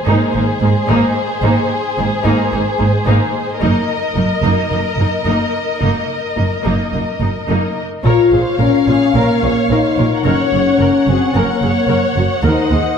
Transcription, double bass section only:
0.07 0.15 G#1 soft
0.35 0.43 G#1 soft
0.62 0.70 G#1 soft
0.90 0.98 G#1 medium
1.44 1.52 G#1 medium
1.99 2.07 G#1 soft
2.25 2.33 G#1 soft
2.53 2.61 G#1 soft
2.80 2.88 G#1 soft
3.07 3.15 G#1 soft
3.61 3.69 F#1 soft
4.16 4.24 F#1 soft
4.43 4.51 F#1 soft
4.71 4.79 F#1 soft
4.98 5.06 F#1 soft
5.26 5.34 F#1 soft
5.82 5.90 F#1 soft
6.38 6.46 F#1 soft
6.66 6.74 F#1 soft
6.93 7.01 F#1 soft
7.20 7.28 F#1 soft
7.49 7.57 F#1 soft
8.05 8.13 A#1 soft
8.31 8.39 A#1 soft
8.59 8.67 A#1 soft
8.88 8.96 A#1 soft
9.15 9.23 A#1 soft
9.43 9.51 A#1 soft
9.70 9.78 A#1 soft
9.98 10.06 A#1 soft
10.25 10.33 F#1 soft
10.52 10.60 F#1 soft
10.79 10.87 F#1 soft
11.08 11.16 F#1 soft
11.35 11.43 F#1 soft
11.62 11.70 F#1 soft
11.88 11.96 F#1 soft
12.16 12.24 F#1 soft
12.43 12.51 D#2 soft
12.71 12.79 D#2 soft

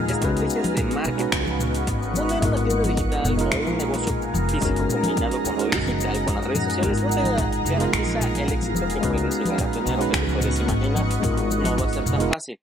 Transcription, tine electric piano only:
0.00 0.21 G#3 medium
0.00 0.24 B3 medium
0.00 0.22 D#4 medium
0.00 0.24 F4 medium
0.00 0.20 G#4 medium
0.00 0.24 A#4 medium
0.21 1.15 G#3 medium
0.21 1.15 C#4 medium
0.21 1.16 D#4 medium
0.21 1.16 F#4 medium
0.21 1.17 B4 loud
1.17 2.38 G#3 medium
1.17 2.39 C#4 medium
1.17 2.39 D#4 medium
1.17 2.40 F#4 medium
1.21 2.40 B4 medium
2.41 3.35 G#3 medium
2.41 3.36 B3 medium
2.41 3.36 D#4 medium
2.41 3.37 F4 medium
2.45 3.37 A#4 medium
3.37 4.58 G#3 medium
3.37 4.59 B3 medium
3.37 4.59 D#4 medium
3.37 4.60 F4 medium
3.37 4.60 A#4 loud
4.61 5.55 G#3 medium
4.61 5.56 C#4 medium
4.61 5.56 D#4 medium
4.61 5.57 F#4 medium
4.65 5.57 A#4 loud
5.56 6.78 G#3 medium
5.56 6.79 C#4 medium
5.56 6.79 D#4 medium
5.56 6.80 F#4 medium
5.61 6.80 A#4 medium
6.80 7.75 G#3 medium
6.80 7.75 B3 medium
6.80 7.76 D#4 medium
6.80 7.76 F4 medium
6.84 7.77 A#4 medium
7.77 8.99 G#3 medium
7.77 8.99 B3 medium
7.77 9.00 D#4 medium
7.77 9.00 F4 medium
7.82 9.01 A#4 medium
9.00 9.95 G#3 medium
9.00 9.96 C#4 medium
9.00 9.96 D#4 medium
9.00 9.97 F#4 medium
9.00 9.97 B4 loud
9.97 11.19 G#3 medium
9.97 11.19 C#4 medium
9.97 11.20 D#4 medium
9.97 11.20 F#4 medium
10.02 11.21 B4 medium
11.20 12.15 G#3 medium
11.20 12.15 B3 medium
11.20 12.16 D#4 medium
11.20 12.17 F4 medium
11.24 12.17 A#4 medium
12.18 12.34 G#3 medium
12.18 12.34 B3 medium
12.18 12.34 D#4 medium
12.18 12.34 F4 medium
12.22 12.34 A#4 medium

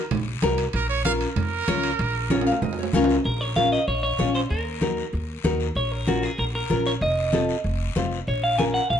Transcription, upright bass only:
0.11 0.36 A#1 medium
0.42 0.68 C2 medium
0.74 1.24 A#1 medium
1.36 1.61 F2 medium
1.68 1.93 C#2 medium
1.99 2.49 A#1 loud
2.62 2.87 F2 medium
2.94 3.19 C#2 medium
3.25 3.75 A#1 medium
3.88 4.13 A#1 medium
4.19 4.44 A#1 medium
4.50 5.01 D#2 medium
5.13 5.38 D#2 medium
5.44 5.69 D#2 medium
5.76 6.26 A#1 medium
6.38 6.64 A#1 medium
6.70 6.95 A#1 medium
7.01 7.52 F1 medium
7.64 7.90 F1 medium
7.96 8.21 F1 medium
8.28 8.78 A#1 medium
8.90 9.00 A#1 medium

